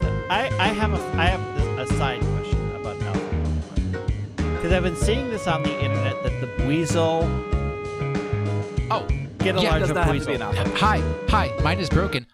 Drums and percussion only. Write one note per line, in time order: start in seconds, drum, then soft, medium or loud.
0.02 kick loud
0.02 closed hi-hat medium
0.34 closed hi-hat medium
0.50 closed hi-hat medium
0.65 snare loud
0.65 clap medium
0.65 closed hi-hat medium
0.95 closed hi-hat medium
1.27 kick medium
1.27 closed hi-hat medium
1.59 kick loud
1.59 closed hi-hat medium
1.90 snare loud
1.90 clap loud
1.90 closed hi-hat medium
2.22 closed hi-hat medium
2.52 kick loud
2.52 closed hi-hat medium
2.84 closed hi-hat medium
3.00 closed hi-hat medium
3.14 snare loud
3.14 clap medium
3.14 closed hi-hat medium
3.45 closed hi-hat medium
3.62 closed hi-hat medium
3.76 kick medium
3.76 closed hi-hat medium
4.08 kick loud
4.08 closed hi-hat medium
4.38 snare loud
4.38 clap loud
4.38 closed hi-hat medium
4.71 kick medium
4.71 open hi-hat medium
5.02 kick loud
5.02 crash medium
5.34 closed hi-hat medium
5.65 snare loud
5.65 clap medium
5.65 closed hi-hat medium
5.95 closed hi-hat medium
6.27 kick medium
6.27 closed hi-hat medium
6.59 kick medium
6.59 closed hi-hat medium
6.89 snare loud
6.89 clap loud
6.89 closed hi-hat medium
7.21 closed hi-hat medium
7.52 kick loud
7.52 closed hi-hat medium
7.85 closed hi-hat medium
8.15 snare loud
8.15 clap medium
8.15 closed hi-hat medium
8.46 closed hi-hat medium
8.62 closed hi-hat medium
8.77 kick medium
8.77 closed hi-hat medium
9.09 kick loud
9.09 closed hi-hat medium
9.40 snare loud
9.40 clap loud
9.40 closed hi-hat medium
9.71 kick medium
9.71 closed hi-hat medium
10.02 kick loud
10.02 closed hi-hat medium
10.34 closed hi-hat medium
10.65 snare loud
10.65 clap medium
10.65 closed hi-hat medium
10.97 closed hi-hat medium
11.28 kick medium
11.28 closed hi-hat medium
11.60 kick loud
11.60 closed hi-hat loud
11.91 snare loud
11.91 clap loud
11.91 closed hi-hat medium